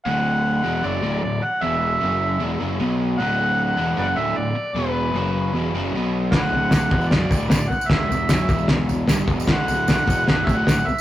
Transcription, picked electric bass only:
\new Staff \with { instrumentName = "Picked electric bass" } { \clef bass \time 4/4 \key d \major \tempo 4 = 153 d,,4. e,,8 fis,,8 d,,8 d,,8 r8 | e,,4 fis,,4 e,,8 fis,,8 b,,4 | d,,4. e,,8 fis,,8 d,,8 d,,8 r8 | e,,4 fis,,4 e,,8 fis,,8 b,,4 |
d,,4. e,,8 fis,,8 d,,8 d,,8 r8 | e,,4 fis,,8 e,,4. g,,8 e,,8 | d,,4. e,,8 fis,,8 d,,8 d,,8 r8 | }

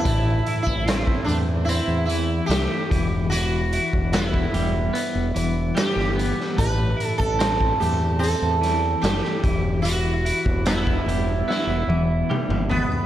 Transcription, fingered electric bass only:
\new Staff \with { instrumentName = "Fingered electric bass" } { \clef bass \time 4/4 \key e \minor \tempo 4 = 73 a,,8 r16 a,,8. e,8. e,8. c,16 r16 e,,8~ | e,,8. e,,8. e,,8 r16 e,,16 e,,8 r16 g,,8 r16 | a,,8 r16 a,,8. e,8. e,8. fis,,16 r16 e,,8~ | e,,8. e,,8. e,,8 r16 e,,16 e,,8 r16 g,,8 r16 | }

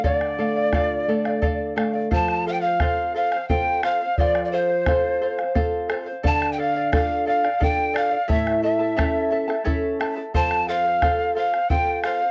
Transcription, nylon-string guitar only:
\new Staff \with { instrumentName = "Nylon-string guitar" } { \time 3/4 \key f \major \tempo 4 = 88 d8 a8 f'8 a8 a'8 a8 | f4 <c' a'>4 <c' f' a'>4 | f4 <c' f' a'>4 <c' f' a'>4 | d4 <d' f' a'>4 <d' f' a'>4 |
a,4 <cis' e' a'>4 <cis' e' a'>4 | f,4 <c' f' a'>4 <c' f' a'>4 | }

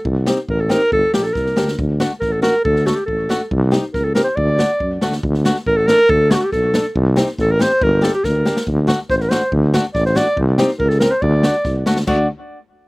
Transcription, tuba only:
\new Staff \with { instrumentName = "Tuba" } { \clef bass \time 2/4 \tempo 4 = 140 c,4 a,,4 | g,,8 bes,,8 c,8 d,8 | d,4 a,,4 | d,4 a,,4 |
c,4 cis,4 | d,4 fis,8 d,8 | d,4 a,,4 | d,4 b,,4 |
c,4 a,,4 | g,,4 d,4 | d,4 a,,4 | d,4 a,,4 |
c,4 cis,4 | d,4 c,8 d,8 | d,8 r4. | }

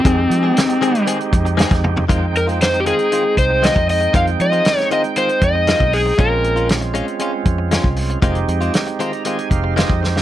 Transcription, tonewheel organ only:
\new Staff \with { instrumentName = "Tonewheel organ" } { \time 4/4 \key f \minor \tempo 4 = 117 << { r1 | r1 | r1 | r1 |
r4. bes''8 aes''8 f''8 ees''8 c''8 | } \\ { <aes c' ees' g'>1 | <aes c' ees' g''>1~ | <aes c' ees' g''>1 | <aes c' des' f'>1 |
<aes c' ees' g'>1 | } >> }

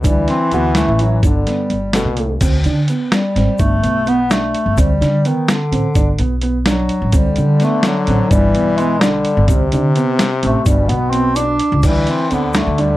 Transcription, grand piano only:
\new Staff \with { instrumentName = "Grand piano" } { \time 5/8 \key g \major \tempo 4 = 127 d'4 fis'8 e'8 e'8 | d'8 b4 a8 a8 | c'8 d'8 b4 c'8 | d'8 b8 b8 d'4 |
c'8 d'8 b4 c'8 | d'8 b8 b8 d'4 | c'8 d'8 b4 c'8 | d'8 b8 b8 d'4 |
c'8 d'8 b4 c'8 | d'8 b8 b8 d'4 | d'4 c'8 d'8 d'8 | }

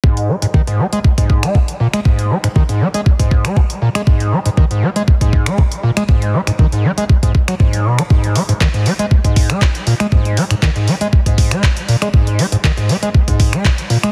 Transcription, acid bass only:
\new Staff \with { instrumentName = "Acid bass" } { \clef bass \time 4/4 \key dis \minor \tempo 4 = 119 gis,8 gis16 gis,16 dis16 gis,16 gis16 gis16 r16 gis,8 gis16 gis,16 r16 ais,16 gis16 | gis,8 gis16 gis,16 dis16 gis,16 gis16 gis16 r16 gis,8 gis16 gis,16 r16 ais,16 gis16 | gis,8 gis16 gis,16 dis16 gis,16 gis16 gis16 r16 gis,8 gis16 gis,16 r16 ais,16 gis16 | gis,8 gis16 gis,16 dis16 gis,16 gis16 gis16 r16 gis,16 r16 fis16 gis,8 b,16 gis16 |
gis,8 gis16 gis,16 dis16 gis,16 gis16 gis16 r16 gis,8 gis16 gis,16 r16 ais,16 gis16 | gis,8 gis16 gis,16 dis16 gis,16 gis16 gis16 r16 gis,8 gis16 gis,16 r16 ais,16 gis16 | gis,8 gis16 gis,16 dis16 gis,16 gis16 gis16 r16 gis,8 gis16 gis,16 r16 ais,16 gis16 | }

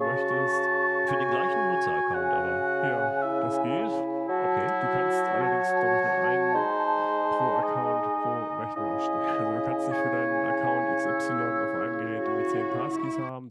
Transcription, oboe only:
\new Staff \with { instrumentName = "Oboe" } { \time 12/8 \key cis \minor \tempo 4. = 54 a''4. gis''4. fis''4. e''4 r8 | e'4. cis''4. bis'4. dis''4. | dis''4. cis''1 r8 | }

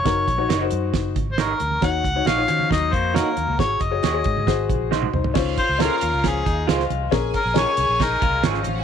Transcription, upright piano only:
\new Staff \with { instrumentName = "Upright piano" } { \time 4/4 \key des \major \tempo 4 = 136 << { r1 | r1 | r2. <ges' ees''>8 <ees' c''>8~ | <ees' c''>8 r2. r8 |
r1 | } \\ { <ees' ges' bes'>8 r16 <ees' ges' des''>16 r16 <ees' ges' c''>4~ <ees' ges' c''>16 r4. | <ees' ges' des''>8 r16 <ees' ges' des''>16 r16 <ees' f' ges' des''>4~ <ees' f' ges' des''>16 r4. | <ges' aes' des''>8 r16 <ges' aes' des''>16 r16 <ges' aes' des''>8. <ges' aes' c''>4 r4 | <des' f' c''>8 r8 <des' f' a' bes'>4~ <des' f' a' bes'>16 r4. r16 |
<des' aes' bes'>8 r8 <des' aes' bes'>4~ <des' aes' bes'>16 r4. r16 | } >> }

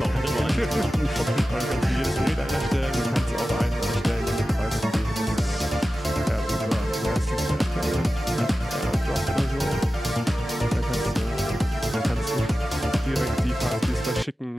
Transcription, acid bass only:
\new Staff \with { instrumentName = "Acid bass" } { \clef bass \time 4/4 \key d \minor \tempo 4 = 135 d16 d16 d16 a,16 c16 d16 d16 a,16 d16 d16 d16 a,16 c16 d16 d16 a,16 | d16 d16 d16 a,16 c16 d16 d16 a,16 d16 d16 d16 a,16 c16 d16 d16 a,16 | d16 d16 d16 a,16 c16 d16 d16 a,16 cis16 cis16 cis16 g16 e16 cis16 a16 cis,16 | d16 d16 d16 a,16 c16 d16 d16 a,16 d16 d16 d16 a,16 c16 d16 d16 a,16 |
d16 d16 d16 a,16 c16 d16 d16 a,16 d16 d16 d16 a,16 c16 d16 d16 a,16 | r16 d16 d16 a,16 c16 d16 d16 a,16 d16 d16 d16 a,16 c16 d16 d16 a,16 | d16 d16 d16 a,16 c16 d16 d16 a,16 cis16 cis16 cis16 a,16 cis16 cis16 cis16 a,16 | d16 d16 d16 a,16 c16 d16 d16 a,16 d16 d16 d16 a,16 c16 d16 d16 a,16 | }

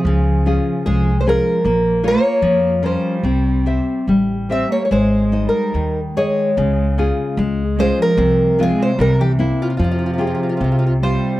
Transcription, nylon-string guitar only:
\new Staff \with { instrumentName = "Nylon-string guitar" } { \time 2/4 \key f \minor \tempo 4 = 74 des8 <des' f' aes'>8 aes8 <des' f' aes'>8 | bes8 <f' bes' des''>8 f8 <des' f' bes'>8 | c'8 <g' c'' e''>8 g8 <g' c'' e''>8 | aes8 <ees' c'' ees''>8 ees8 <aes' ees''>8 |
des8 <des' f' aes'>8 aes8 <des' f' aes'>8 | c8 <aes c' f'>8 c8 <bes c' e'>8 | f8 <f' g' aes'>8 c8 <f' g' c''>8 | }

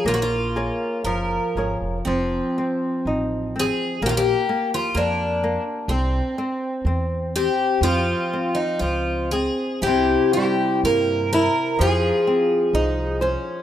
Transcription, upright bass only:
\new Staff \with { instrumentName = "Upright bass" } { \clef bass \time 2/4 \key bes \minor \tempo 4 = 62 bes,,4 ges,,8 aes,,16 f,,16 | \key f \minor f,,8 r8 a,,4 | bes,,8 r8 f,4 | c,8 r8 e,4 |
f,8 r8 des,4 | c,8 r8 g,4 | f,8 r8 c,4 | }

